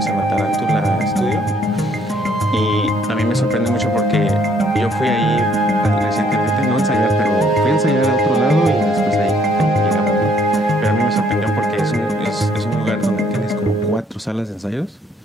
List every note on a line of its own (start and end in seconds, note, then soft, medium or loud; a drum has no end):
0.00 3.97 G3 medium
0.00 13.97 G#3 medium
0.00 13.97 D#4 medium
0.00 13.97 C5 medium
0.00 1.16 G5 loud
0.06 0.12 G3 loud
0.06 claves medium
0.06 shaker soft
0.22 0.28 G#2 loud
0.37 0.47 G#2 medium
0.37 claves medium
0.37 shaker soft
0.53 0.68 G#3 medium
0.53 shaker medium
0.69 0.84 D#3 loud
0.69 claves soft
0.69 shaker soft
0.85 0.94 G#2 medium
0.85 shaker medium
1.00 1.10 G#3 medium
1.00 claves medium
1.00 shaker soft
1.16 1.22 G3 loud
1.16 1.75 G#5 medium
1.16 shaker medium
1.31 1.37 G#2 loud
1.31 claves medium
1.31 shaker soft
1.47 1.57 G#2 medium
1.47 shaker medium
1.63 1.77 G#3 medium
1.63 claves soft
1.63 shaker soft
1.78 1.93 D#3 loud
1.78 shaker medium
1.94 2.04 G#2 medium
1.94 claves medium
1.94 shaker soft
2.09 2.20 G#3 medium
2.09 3.31 C6 loud
2.09 shaker medium
2.25 2.31 G3 loud
2.25 claves medium
2.25 shaker soft
2.41 2.47 G#2 loud
2.41 shaker medium
2.57 2.67 G#2 medium
2.57 claves soft
2.57 shaker soft
2.72 2.82 G#2 medium
2.88 2.98 G#2 medium
2.88 claves medium
2.88 shaker soft
3.03 3.13 G#3 medium
3.03 shaker medium
3.19 3.25 G#2 medium
3.19 claves medium
3.19 shaker soft
3.35 3.45 C3 medium
3.35 shaker medium
3.50 3.56 G#3 medium
3.50 claves soft
3.50 shaker soft
3.66 3.72 G#2 medium
3.66 4.62 F5 medium
3.66 shaker medium
3.78 13.97 G#4 medium
3.82 3.91 G#2 medium
3.82 claves medium
3.82 shaker soft
3.97 4.12 G#3 medium
3.97 shaker medium
4.13 4.28 D#3 loud
4.13 claves soft
4.13 shaker soft
4.29 4.38 G#2 medium
4.29 shaker medium
4.44 4.54 G#3 medium
4.44 claves medium
4.44 shaker soft
4.60 4.66 G3 loud
4.60 4.93 G5 medium
4.60 shaker medium
4.75 4.81 G#2 loud
4.75 claves medium
4.75 shaker soft
4.91 5.01 G#2 medium
4.91 5.86 G#5 loud
4.91 shaker medium
5.07 5.21 G#3 medium
5.07 claves soft
5.07 shaker soft
5.22 5.37 D#3 loud
5.38 5.48 G#2 medium
5.38 claves medium
5.38 shaker soft
5.53 5.63 G#3 medium
5.53 shaker medium
5.69 5.75 G3 medium
5.69 claves medium
5.69 shaker soft
5.85 5.91 G#2 loud
5.85 5.90 G5 medium
5.85 shaker medium
5.89 6.16 F5 medium
6.00 6.10 G#2 medium
6.00 claves soft
6.00 shaker soft
6.16 6.31 G#3 medium
6.16 6.25 G#5 loud
6.16 shaker medium
6.23 6.32 G5 medium
6.31 6.46 D#3 loud
6.31 6.78 G#5 loud
6.31 claves medium
6.31 shaker soft
6.47 6.57 G#2 medium
6.47 shaker medium
6.63 6.73 G#3 medium
6.63 claves medium
6.63 shaker soft
6.79 6.84 G3 loud
6.79 7.43 G#5 loud
6.79 shaker medium
6.94 7.00 G#2 loud
6.94 claves soft
6.94 shaker soft
7.10 7.20 G#2 medium
7.10 shaker medium
7.25 7.40 G#3 medium
7.25 claves medium
7.25 shaker soft
7.41 7.56 D#3 medium
7.41 7.77 A#5 loud
7.41 shaker medium
7.56 7.66 G#2 medium
7.56 claves medium
7.56 shaker soft
7.72 7.82 G#3 medium
7.88 7.94 G3 medium
7.88 claves soft
7.88 shaker soft
8.03 8.09 G#2 loud
8.03 8.37 G#5 loud
8.03 shaker medium
8.19 8.29 G#2 medium
8.19 claves medium
8.19 shaker soft
8.35 8.49 G#3 medium
8.35 8.68 G5 medium
8.35 shaker medium
8.50 8.65 D#3 loud
8.50 claves medium
8.50 shaker soft
8.66 8.76 G#2 medium
8.66 9.31 F5 loud
8.66 shaker medium
8.81 8.91 G#3 medium
8.81 claves soft
8.81 shaker soft
8.97 9.03 G3 loud
8.97 shaker medium
9.13 9.19 G#2 medium
9.13 claves medium
9.13 shaker soft
9.28 9.38 G#2 medium
9.28 9.93 G5 loud
9.28 shaker medium
9.44 9.59 G#3 medium
9.44 claves medium
9.44 shaker soft
9.60 9.74 D#3 medium
9.60 shaker medium
9.75 9.85 G#2 medium
9.75 claves soft
9.75 shaker soft
9.91 10.01 G#3 medium
9.91 13.04 G#5 loud
9.91 shaker medium
10.07 10.12 G3 loud
10.07 claves medium
10.07 shaker soft
10.22 10.28 G#2 loud
10.38 10.48 G#2 medium
10.38 claves medium
10.38 shaker soft
10.53 10.68 G#3 medium
10.53 shaker medium
10.69 10.84 D#3 loud
10.69 claves soft
10.69 shaker soft
10.85 10.95 G#2 medium
10.85 shaker medium
11.00 11.10 G#3 medium
11.00 claves medium
11.00 shaker soft
11.16 11.22 G3 loud
11.16 shaker medium
11.31 11.38 G#2 medium
11.31 claves medium
11.31 shaker soft
11.47 11.57 G#2 medium
11.47 shaker medium
11.63 11.78 G#3 medium
11.63 claves soft
11.63 shaker soft
11.78 11.93 D#3 loud
11.78 shaker medium
11.94 12.04 G#2 medium
11.94 claves medium
11.94 shaker soft
12.10 12.19 G#3 medium
12.10 shaker medium
12.25 12.31 G3 loud
12.25 claves medium
12.25 shaker soft
12.41 12.47 G#2 loud
12.41 shaker medium
12.56 12.66 G#2 medium
12.56 claves soft
12.56 shaker soft
12.72 12.87 D#3 loud
12.72 shaker soft
12.87 12.94 G3 medium
12.87 claves medium
12.87 shaker soft
13.03 13.13 G3 loud
13.03 shaker medium
13.19 13.34 G#3 medium
13.19 claves medium
13.19 shaker soft
13.34 13.45 C3 loud
13.34 shaker medium
13.50 13.65 G#3 loud
13.50 claves soft
13.50 shaker soft
13.66 13.72 G#2 loud
13.82 13.91 G#2 medium